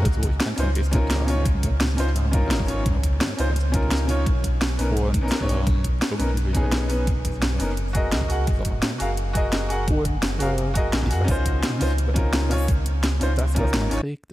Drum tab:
HH |x-x-x-o-x-x-x-o-|x-x-x-o-x-x-x-o-|x-x-x-o-x-x-x-o-|x-x-x-o-x-x-x-o-|
SD |----o-------o---|----o-------o---|----o-------o---|----o-------o---|
BD |o-o-------o-----|o-o-------o--o--|o-o-------o-----|o-o-------o--o--|

HH |x-x-x-o-x-x-x-o-|x-x-x-o-x-x-x-o-|x-x-x-o-x-x-x-o-|x-x-x-o-x-x-x-o-|
SD |----o-------o---|----o-------o---|----o-------o---|----o-------oo--|
BD |o-o-------o-----|o-o-------o--o--|o-o-------o-----|o-o-------o--o--|

HH |x-x-x-o-x-x-x-o-|x-x-x-o-x-x-x-o-|
SD |----o-------o---|----o-------o---|
BD |o-o-------o-----|o---------o-----|